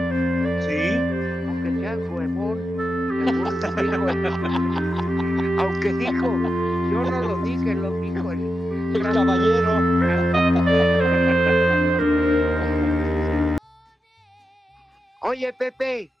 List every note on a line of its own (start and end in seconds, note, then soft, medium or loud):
0.00 3.09 F2 medium
0.00 0.12 D5 medium
0.11 0.39 C4 medium
0.11 0.47 C5 medium
0.44 0.72 A4 medium
0.44 0.77 D5 medium
0.77 1.05 C4 medium
0.77 1.14 D5 medium
1.09 1.38 G4 medium
1.09 1.44 C5 medium
1.43 1.72 C4 medium
1.76 2.04 A4 medium
2.09 2.38 C4 medium
2.42 2.71 A4 medium
2.75 3.04 C4 medium
2.75 3.12 A4 medium
3.08 6.07 F2 medium
3.08 3.37 C4 medium
3.08 3.45 G4 medium
3.42 3.70 G4 medium
3.42 3.76 A4 medium
3.75 4.03 C4 medium
3.75 4.12 A4 medium
4.08 4.36 G4 medium
4.08 4.44 G4 medium
4.41 4.70 C4 medium
4.41 4.78 F4 medium
4.74 4.94 D#4 medium
4.74 5.03 G4 medium
4.93 5.09 F4 medium
5.07 5.36 C4 medium
5.07 6.06 G4 medium
5.40 5.69 G4 medium
5.73 6.02 C4 medium
6.06 9.00 F2 medium
6.06 6.35 C4 medium
6.06 8.34 F4 medium
6.40 6.68 A4 medium
6.73 7.01 C4 medium
7.06 7.34 G4 medium
7.39 7.67 C4 medium
7.73 8.01 A4 medium
8.05 8.33 C4 medium
8.38 8.67 A4 medium
8.70 9.00 C4 medium
8.70 9.05 G4 medium
9.03 12.02 F2 medium
9.03 9.32 C4 medium
9.03 10.03 A4 loud
9.38 9.66 A4 medium
9.70 9.98 C4 medium
10.01 10.31 F4 medium
10.01 10.33 C5 medium
10.34 10.64 C4 medium
10.34 10.49 D#5 loud
10.67 10.97 A4 medium
10.67 11.02 D5 loud
11.01 11.30 C4 medium
11.01 12.01 C5 loud
11.36 11.64 A4 medium
11.68 11.96 D4 medium
11.99 13.58 D#2 medium
11.99 12.29 D4 medium
11.99 12.98 A#4 loud
12.33 12.62 A#4 medium
12.66 12.94 D4 medium
12.99 13.28 G4 medium
13.32 13.58 D4 medium